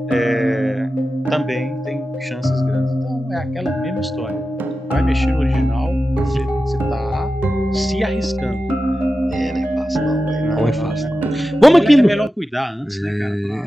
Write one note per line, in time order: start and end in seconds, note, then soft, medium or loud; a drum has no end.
0.00 0.11 C3 medium
0.00 1.23 C3 medium
0.00 0.11 D#4 medium
0.00 0.15 C5 medium
0.10 2.44 C3 medium
0.10 1.26 C4 medium
0.10 3.62 C4 soft
0.10 0.43 D#5 medium
0.10 kendang high soft
0.10 kendang low medium
0.39 0.72 C5 medium
0.39 kendang slap soft
0.69 kendang slap soft
0.97 1.30 C5 medium
0.97 kendang slap soft
1.25 1.35 C#4 soft
1.25 2.44 D#4 medium
1.25 1.59 D#5 medium
1.25 kendang slap soft
1.25 kendang high medium
1.56 1.89 C5 medium
1.85 2.18 D#5 medium
1.85 kendang slap soft
2.14 2.48 C5 medium
2.14 kendang slap soft
2.44 6.13 C3 medium
2.44 4.90 C3 medium
2.44 3.65 C4 medium
2.44 2.78 D#5 medium
2.44 kendang slap soft
2.44 kendang low medium
2.74 3.08 C5 medium
3.35 3.69 C5 medium
3.35 kendang low soft
3.66 3.74 C#4 medium
3.66 4.90 D#4 medium
3.66 4.00 D#5 medium
3.66 kendang low soft
3.96 4.31 C5 medium
3.96 kendang low soft
4.27 4.62 D#5 medium
4.27 kendang high soft
4.59 4.94 C5 medium
4.59 kendang high medium
4.90 7.43 C3 medium
4.90 6.17 C4 medium
4.90 8.65 C4 medium
4.90 5.20 C5 medium
4.90 5.26 G#5 medium
4.90 kendang high medium
4.95 12.27 C2 medium
5.21 5.52 C5 medium
5.21 5.57 G5 medium
5.21 kendang slap soft
5.53 5.88 G#5 medium
5.53 5.84 G#5 medium
5.53 kendang high medium
5.86 6.15 C5 medium
5.86 kendang slap soft
6.17 6.25 C#4 soft
6.17 7.43 G#4 medium
6.17 6.46 G#5 medium
6.17 kendang slap soft
6.17 kendang high medium
6.17 kendang low medium
6.48 6.84 G5 medium
6.48 6.78 G#5 medium
6.80 7.10 C5 medium
6.80 7.15 G#5 medium
6.80 kendang slap soft
6.80 kendang high medium
6.80 kendang low soft
7.12 7.47 G5 medium
7.12 7.41 G5 medium
7.43 9.95 G3 medium
7.43 8.69 G4 medium
7.43 7.79 C5 medium
7.43 7.73 G5 medium
7.43 kendang low medium
7.75 8.10 D#5 medium
7.75 8.04 G5 medium
7.75 kendang slap soft
8.06 8.41 C5 medium
8.06 8.36 C5 medium
8.38 8.67 G5 medium
8.69 9.96 C4 loud
8.69 8.77 C#4 medium
8.69 8.99 C5 medium
8.69 kendang slap soft
9.01 9.31 C5 medium
9.01 9.36 D#5 medium
9.32 9.68 C5 medium
9.32 9.62 G5 medium
9.32 kendang slap soft
9.32 kendang low medium
9.64 9.99 D#5 medium
9.64 9.94 D#5 medium
9.64 kendang slap soft
9.95 12.27 D#3 medium
9.95 12.27 D#4 medium
9.95 11.22 D#4 medium
9.95 10.30 C#5 medium
9.95 10.25 D#5 medium
9.95 kendang high soft
10.27 10.62 C5 medium
10.27 10.56 D#5 medium
10.27 kendang slap soft
10.58 10.93 C#5 medium
10.58 10.88 C#5 medium
10.58 kendang high soft
10.90 11.19 D#5 medium
10.90 kendang slap soft
11.21 11.29 C#4 soft
11.21 12.27 C#4 medium
11.21 11.51 C#5 medium
11.21 kendang slap soft
11.21 kendang high medium
11.53 11.88 C5 medium
11.53 11.83 C#5 medium
11.84 12.20 C#5 medium
11.84 12.14 D#5 medium
11.84 kendang slap soft
11.84 kendang high soft
12.16 12.27 C5 medium